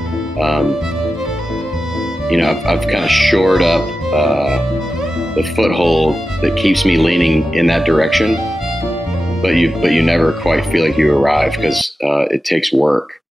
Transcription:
Already playing: E2
0.06 A4
0.11 A3 C4 E4
0.35 A1 C5
0.57 A3 C4 E4 D5
0.82 E2 E5
0.93 D5
1.03 A3 C4 E4
1.17 C5
1.27 A1 A4
1.39 B4
1.49 A3 C4 E4
1.61 C5
1.73 E2 B4
1.94 A3 C4 E4
2.19 D2 D5
2.39 A3 D4 F4 F5
2.63 A1 D5
2.74 D5
2.86 A3 D4 E4
2.96 F5
3.08 D2 E5
3.20 D5
3.32 A3 D4 F4
3.42 C5
3.55 A1 B4
3.77 A3 D4 F4
4.01 E2 C5
4.24 G#3 B3 E4 D5
4.47 B1 E5
4.57 D5
4.70 G#3 B3 E4
4.81 B4
4.92 E2 E5
5.15 G#3 B3 E4
5.38 E2
5.61 G#3 B3 D4
5.83 A1 C#5
5.94 C#5
6.06 A3 C#4 E4 F5
6.29 F#1 E5
6.40 D5
6.52 A3 C#4 E4 C#5
6.75 G1 A#4
6.86 A4 A#4
6.98 A#3 D4 G4 A#4
7.11 C#5
7.21 D2
7.44 A#3 D4 G4
7.67 A1 D5
7.89 A3 C#4 E4 C#5
8.02 D5
8.13 E2 E5
8.27 F5
8.35 A3 C#4 E4 G5
8.60 A#1 F5
8.82 A#3 D4 F4 D5
9.06 F2 A#4
9.14 C#5
9.20 A#4
9.28 A#3 D4 F4
9.52 A1 C#5
9.64 C#5
9.74 A3 C#4 E4 F5
9.98 A1 E5
10.09 D5
10.19 A3 C#4 E4 C#5
10.43 G1 A#4
10.55 A4
10.65 A#3 D4 G4 A#4
10.78 C#5
10.90 D2
11.12 A#3 D4 G4
11.34 A1 C#5
11.46 C#5
11.57 A3 C#4 E4 F5

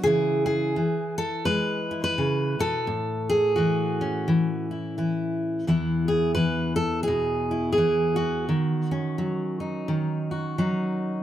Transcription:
0.03 C#3 E3 E4 G#4
0.46 G#4
0.76 E3
1.18 A4
1.45 G#3 B4
1.91 E4
2.04 B4
2.18 C#3
2.59 B2 A4
2.87 A2
3.30 G#4
3.56 E3 F#4
4.01 C#4
4.28 E3
4.71 E4
4.98 E3 E4
5.67 E2 E3 B3 E4
6.08 G#4
6.35 E3 B4
6.76 A4
7.03 G#4
7.08 B2
7.51 E4
7.73 G#4
7.78 E3
8.16 F#4
8.49 D#3
8.91 C#4
9.18 F#3
9.60 D#4
9.88 D#3
10.31 F#4
10.58 F#3 D#4

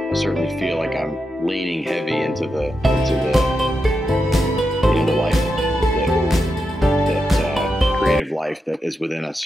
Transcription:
Already playing: C3 C4 E4 G4 A4 C5
0.11 G1 C4 E4 G4
0.36 D4
0.62 C3 E4
0.86 C2 C4 E4 G4
1.85 C4 E4 G4, snare
2.10 C4 E4 A4, high tom
2.23 high tom
2.35 mid tom
2.60 floor tom
2.72 floor tom
2.84 C2 C3 E3 G3 C4 E4 G4 A4 E5 G5, kick, crash, tambourine
2.97 tambourine
3.09 G3 C4 E4 A4, ride, tambourine
3.22 tambourine
3.34 C3 E3 G3 C4 E4 A4 C5, kick, snare, clap, ride, tambourine
3.59 C5, floor tom, ride, tambourine
3.72 floor tom
3.83 G3 C4 E4 A4, kick, ride, tambourine
4.08 G1 G3 C4 E4 A4 B4 B5, ride, tambourine
4.33 C3 E3 G3 C4 E4 A4, kick, snare, clap, ride, tambourine
4.57 G3 C4 E4 A4 B4, ride, tambourine
4.71 tambourine
4.82 A1 A2 E3 G3 C4 E4 G4 A4 C5 A5, kick, ride, tambourine
4.96 tambourine
5.08 G3 C4 E4 A4 C5, ride, tambourine
5.32 A2 E3 G3 C4 E4 A4, kick, snare, clap, ride, tambourine
5.57 B4, floor tom, ride, tambourine
5.70 floor tom
5.82 G3 C4 E4 A4, kick, ride, tambourine
6.07 E2 G3 C4 E4 G4 A4, ride, tambourine
6.32 A2 E3 G3 C4 E4 A4, kick, snare, clap, ride, tambourine
6.56 G3 C4 E4 A4, ride, tambourine
6.69 tambourine
6.81 G1 G2 G3 D4 G4 A4 A5, kick, ride, tambourine
7.06 D4 G4 A4, ride, tambourine
7.31 G3 D4 G4 A4, kick, snare, clap, ride, tambourine
7.56 G4 B4 G5, ride, tambourine
7.68 floor tom
7.80 G3 D4 G4 A4 C5, kick, ride, tambourine
8.05 D2 D4 G4 A4 C5, ride, tambourine

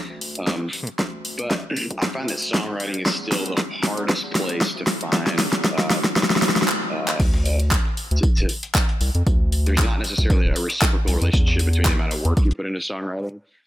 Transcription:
0.10 D2
0.21 open hi-hat
0.35 closed hi-hat
0.47 kick, snare, closed hi-hat
0.61 C2
0.73 A1, open hi-hat
0.87 closed hi-hat
0.99 D2, kick, snare, closed hi-hat
1.25 open hi-hat
1.39 closed hi-hat
1.51 kick, snare, closed hi-hat
1.77 open hi-hat
1.91 D2, kick, closed hi-hat
2.02 kick, snare, closed hi-hat
2.17 D2
2.28 open hi-hat
2.42 closed hi-hat
2.54 kick, snare, closed hi-hat
2.68 C2
2.80 A1, open hi-hat
2.94 closed hi-hat
3.06 E2, kick, snare, closed hi-hat
3.32 snare, open hi-hat
3.46 closed hi-hat
3.58 kick, snare, closed hi-hat
3.83 snare, open hi-hat
3.97 E2, closed hi-hat
4.09 kick, snare, closed hi-hat
4.23 E2
4.35 snare, open hi-hat
4.49 closed hi-hat
4.61 kick, snare, closed hi-hat
4.75 D2
4.87 B1, snare, open hi-hat
5.01 closed hi-hat
5.13 E2, kick, snare, closed hi-hat
5.27 snare
5.39 snare, open hi-hat
5.53 snare, closed hi-hat
5.64 kick, snare, closed hi-hat
5.78 snare
5.90 snare, open hi-hat
6.04 E2, kick, snare, closed hi-hat
6.16 kick, snare, closed hi-hat
6.23 snare
6.30 snare
6.36 snare
6.42 snare, open hi-hat
6.49 snare
6.56 snare, closed hi-hat
6.62 snare
6.68 clap
7.08 clap
7.20 D2, kick, closed hi-hat, crash, tambourine
7.34 snare
7.45 open hi-hat, tambourine
7.60 closed hi-hat
7.71 kick, snare, clap, closed hi-hat, tambourine
7.85 snare
7.97 open hi-hat, tambourine
8.11 D2, closed hi-hat
8.23 kick, closed hi-hat, tambourine
8.37 D1, closed hi-hat
8.49 open hi-hat, tambourine
8.63 closed hi-hat
8.75 kick, snare, clap, closed hi-hat, tambourine
8.89 closed hi-hat
9.01 C2, open hi-hat, tambourine
9.15 F2, closed hi-hat
9.27 D2, kick, closed hi-hat, tambourine
9.52 open hi-hat, tambourine
9.66 snare, closed hi-hat
9.78 kick, snare, clap, closed hi-hat, tambourine
10.04 open hi-hat, tambourine
10.18 D2, kick, closed hi-hat
10.30 kick, closed hi-hat, tambourine
10.44 D1
10.56 open hi-hat, tambourine
10.70 snare, closed hi-hat
10.82 kick, snare, clap, closed hi-hat, tambourine
11.08 C2, open hi-hat, tambourine
11.22 F2, closed hi-hat
11.33 E2, kick, closed hi-hat, tambourine
11.48 snare
11.59 open hi-hat, tambourine
11.73 closed hi-hat
11.85 kick, snare, clap, closed hi-hat, tambourine
11.99 snare
12.11 open hi-hat, tambourine
12.25 E2, closed hi-hat
12.37 kick, closed hi-hat, tambourine

